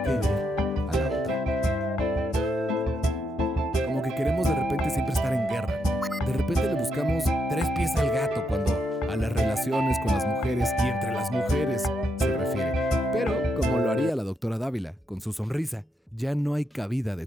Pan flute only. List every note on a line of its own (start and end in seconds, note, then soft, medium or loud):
0.06 0.25 E5 medium
0.23 0.76 D5 medium
0.94 1.12 C5 loud
1.10 1.30 D5 medium
1.28 1.46 E5 medium
1.46 1.95 E5 medium
1.98 2.31 D5 medium
2.34 3.00 C5 medium
3.76 3.87 C5 medium
3.88 3.96 E5 medium
3.94 4.02 D5 medium
4.03 4.12 G5 medium
4.11 4.47 E5 medium
4.45 4.80 G5 loud
4.80 5.13 G5 medium
5.16 5.65 E5 loud
5.69 5.85 D5 medium
5.86 6.35 D5 medium
6.57 6.76 C5 medium
6.74 6.91 D5 medium
6.91 7.28 E5 loud
7.26 7.61 G5 loud
7.62 7.98 G5 loud
7.97 8.49 E5 loud
8.50 8.66 D5 medium
8.68 9.17 D5 medium
9.37 9.54 E5 loud
9.55 9.61 G5 loud
9.72 10.05 A5 loud
10.06 10.40 G5 loud
10.60 11.27 G5 medium
11.32 11.51 E5 medium
11.49 12.02 D5 medium
12.20 12.40 C5 loud
12.38 12.56 D5 medium
12.57 12.73 E5 loud
12.75 13.24 E5 medium
13.28 13.61 D5 medium
13.64 14.10 C5 medium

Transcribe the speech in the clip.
querer a la otra. Como que queremos de repente siempre estar en guerra, ¿no? De repente le buscamos tres pies al gato cuando a las relaciones con las mujeres y entre las mujeres se refiere. Pero, como lo haría la doctora Dávila, con su sonrisa, ya no hay cabida de